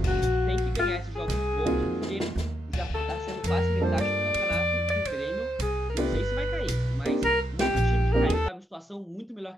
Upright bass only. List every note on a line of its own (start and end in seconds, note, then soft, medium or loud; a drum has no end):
0.00 0.18 F#1 medium
0.19 0.72 A#1 medium
0.74 1.27 G#1 medium
1.28 1.81 C2 loud
1.82 2.35 F2 medium
2.36 2.88 D#2 medium
2.90 3.42 D2 medium
3.44 3.96 F2 medium
3.97 4.32 G2 medium
4.34 muted upright bass stroke soft
4.50 5.04 F2 medium
5.05 5.58 D2 medium
5.59 6.12 C2 medium
6.12 6.65 G1 medium
6.67 7.02 B1 medium
7.05 muted upright bass stroke soft
7.22 7.74 C2 medium
7.75 8.27 A#1 loud
8.29 8.47 D#2 medium